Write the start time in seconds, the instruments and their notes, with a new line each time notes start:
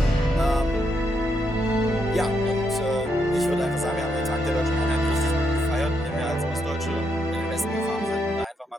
Already playing: grand piano A1, double bass section A1, timpani A2, cello section D3, viola section B3 A4, french horn section D4, flute section B4, violin section D5 E5, clarinet E5, oboe B5
0.35 cello section E3, french horn section E4, violin section E5
0.73 grand piano A3 B3 A4, flute section A4
1.50 cello section A3, french horn section A4, flute section B4, violin section A5
1.89 cello section G3, french horn section G4, violin section G5
2.28 flute section E5
3.04 double bass section D2, grand piano D2, cello section F3, viola section D4, french horn section F4, flute section D5, clarinet F5, violin section F5, oboe A5
3.63 cello section D3, french horn section D4, violin section D5
3.82 cello section E3, grand piano A3 D4 A4, french horn section E4, flute section C5, violin section E5
4.58 flute section B4
5.34 flute section A4
5.72 flute section B4
6.09 double bass section E2, grand piano E2, cello section D3, viola section G3 G4, french horn section D4, violin section D5 E5, clarinet G5, oboe B5
6.48 cello section E3, french horn section E4, violin section E5
6.86 grand piano G3 B3 E4
7.61 cello section A3, french horn section A4, flute section D5, violin section A5
7.99 cello section G3, french horn section G4, violin section G5
8.38 flute section E5